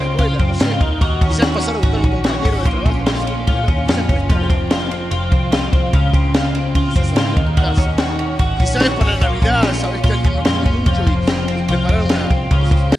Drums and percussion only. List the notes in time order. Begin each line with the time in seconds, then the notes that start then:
0.19 kick, ride
0.39 kick, ride
0.60 snare, ride
0.81 kick, ride
1.01 kick, ride
1.21 kick, ride
1.42 snare, ride
1.63 ride
1.83 kick, ride
2.04 kick, ride
2.24 snare, ride
2.45 kick, open hi-hat, ride
2.65 kick, hi-hat pedal, ride
2.86 kick, ride
3.06 snare, ride
3.27 ride
3.47 kick, ride
3.68 kick, ride
3.88 snare, ride
4.09 kick, ride
4.29 kick, ride
4.50 kick, ride
4.71 snare, ride
4.91 ride
5.11 ride
5.32 kick, ride
5.52 snare, ride
5.73 kick, ride
5.93 kick, ride
6.13 kick, ride
6.34 snare, ride
6.55 ride
6.75 kick, ride
6.96 kick, ride
7.16 snare, ride
7.37 kick, ride
7.57 kick, ride
7.77 kick, ride
7.98 snare, ride
8.19 ride
8.39 kick, ride
8.60 kick, ride
8.80 snare, ride
9.01 kick, open hi-hat, ride
9.21 kick, hi-hat pedal, ride
9.42 kick, ride
9.63 snare, ride
9.83 ride
10.04 kick, ride
10.24 kick, ride
10.45 snare, ride
10.66 kick, ride
10.86 kick, ride
11.07 kick, ride
11.27 snare, ride
11.48 ride
11.68 ride
11.89 kick, ride
12.09 snare, ride
12.30 kick, ride
12.51 kick, ride
12.71 kick, ride
12.92 snare, ride